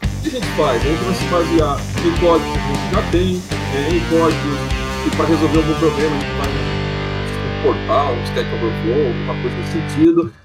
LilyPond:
<<
  \new Staff \with { instrumentName = "Distorted electric guitar" } { \clef bass \time 4/4 \key g \minor \tempo 4 = 147 g,8 r8 g,4 bes,4 c4 | g,8 g,8 f,8 d4 g,4 f,8 | g,8 r8 g,4 bes,4 c4 | c4 g,4 d4 g,8 c8 |
<g, d g>1~ | <g, d g>1 | }
  \new Staff \with { instrumentName = "Overdriven electric guitar" } { \clef bass \time 4/4 \key g \minor g,8 r8 g,4 bes,4 c4 | g,8 g,8 f,8 d4 g,4 f,8 | g,8 r8 g,4 bes,4 c4 | c4 g,4 d4 g,8 c8 |
<g, d g>1~ | <g, d g>1 | }
  \new Staff \with { instrumentName = "Fingered electric bass" } { \clef bass \time 4/4 \key g \minor g,,8 r8 g,,4 bes,,4 c,4 | g,,8 g,,8 f,,8 d,4 g,,4 f,,8 | g,,8 r8 g,,4 bes,,4 c,4 | c,4 g,,4 d,4 g,,8 c,8 |
g,,1~ | g,,1 | }
  \new DrumStaff \with { instrumentName = "Drums" } \drummode { \time 4/4 <hho bd>8 <hho sn>8 <hho sn>8 hho8 <hho bd>8 hho8 <hho sn>8 hho8 | <hho bd>8 hho8 <hho sn>8 <hho bd>8 hho8 <hho bd>8 <hho sn>8 <hho bd>8 | <hho bd>8 <hho sn>8 <hho sn>8 hho8 <hho bd>8 hho8 <hho sn>8 hho8 | <hho bd>8 <hho sn>8 <hho sn>8 hho8 <hho bd>8 hho8 sn8 tomfh8 |
<bd rb tomfh>4 r4 r4 r4 | r4 r4 r4 r4 | }
>>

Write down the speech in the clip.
O que a gente faz? A gente vai se basear em códigos que a gente já tem, é, em códigos para resolver algum problema, a gente vai num, num portal, um Stack Overflow, alguma coisa nesse sentido.